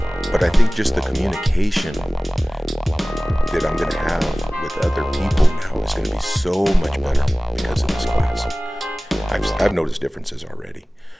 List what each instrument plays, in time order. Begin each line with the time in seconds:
Already playing: wobble bass F1, horn section D#4 G4 G#4 A#4
0.24 tambourine
0.41 wobble bass F2, kick, closed hi-hat
0.54 horn section D#4 G4 G#4 A#4, snare, closed hi-hat
0.72 closed hi-hat
0.85 wobble bass C2
1.02 closed hi-hat
1.15 closed hi-hat
1.33 horn section D#4 G4 G#4 A#4, closed hi-hat
1.46 kick, tambourine
1.64 closed hi-hat
1.72 closed hi-hat
1.76 snare, closed hi-hat
1.82 closed hi-hat
1.94 wobble bass F1, closed hi-hat
2.25 closed hi-hat
2.38 wobble bass D#1, kick, closed hi-hat
2.68 tambourine
2.86 wobble bass D#2, kick, closed hi-hat
2.99 wobble bass D#1, horn section C#4 F4 G4 D#5, snare, closed hi-hat
3.17 closed hi-hat
3.30 kick
3.47 closed hi-hat
3.60 wobble bass D#1, closed hi-hat
3.78 closed hi-hat
3.91 horn section C#4 F4 G4 C5, tambourine
4.09 closed hi-hat
4.22 snare, closed hi-hat
4.39 closed hi-hat
4.52 horn section C#4 F4 G4 C5
4.70 horn section D#4 F4 G#4 C5, closed hi-hat
4.82 wobble bass C#2, kick, closed hi-hat
5.13 tambourine
5.31 wobble bass C#2, kick, closed hi-hat
5.37 snare
5.44 horn section D#4 F4 G#4 C5, closed hi-hat
5.62 closed hi-hat
5.75 wobble bass G#1
5.92 closed hi-hat
6.05 closed hi-hat
6.23 horn section D#4 F4 G#4 C5, closed hi-hat
6.36 kick, tambourine
6.53 closed hi-hat
6.66 snare, closed hi-hat
6.84 wobble bass C#2, closed hi-hat
7.15 closed hi-hat
7.28 wobble bass A#1, kick, closed hi-hat
7.58 snare, tambourine
7.76 wobble bass A#1, kick, closed hi-hat
7.89 wobble bass A#1, horn section D4 G4 G#4 F5, snare, closed hi-hat
8.07 closed hi-hat
8.20 kick
8.37 closed hi-hat
8.50 closed hi-hat
8.81 horn section D4 G4 G#4 C5, tambourine
8.99 closed hi-hat
9.11 wobble bass G#1, snare, closed hi-hat
9.29 closed hi-hat
9.42 horn section D4 G4 G#4 C5
9.60 wobble bass G#1, horn section D#4 G4 G#4 A#4, closed hi-hat